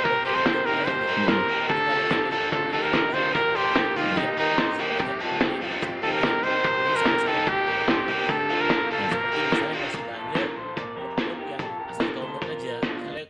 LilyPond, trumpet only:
\new Staff \with { instrumentName = "Trumpet" } { \time 4/4 \key bes \major \tempo 4 = 146 bes'8 g'16 c''8. bes'8 c''4 bes'4 | a'4. a'8 a'8 a'16 bes'8. c''8 | bes'8 g'4 f'8 ees'8 ees'4 g'8~ | g'8 r2 a'16 bes'8. c''8~ |
c''8. bes'8. a'8 g'4 g'4 | a'8. bes'8. a'8 bes'4. r8 | r1 | r1 | }